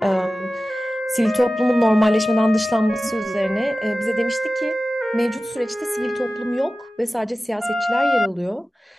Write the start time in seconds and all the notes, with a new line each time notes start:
Already playing: F4
0.12 C#5
0.69 C5
1.25 D#5
2.89 C#5
3.43 C5
5.02 A#4
5.56 G#4
7.62 F5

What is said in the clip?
E, sivil toplumun normalleşmeden dışlanması üzerine e, bize demişti ki mevcut süreçte sivil toplum yok ve sadece siyasetçiler yer alıyor.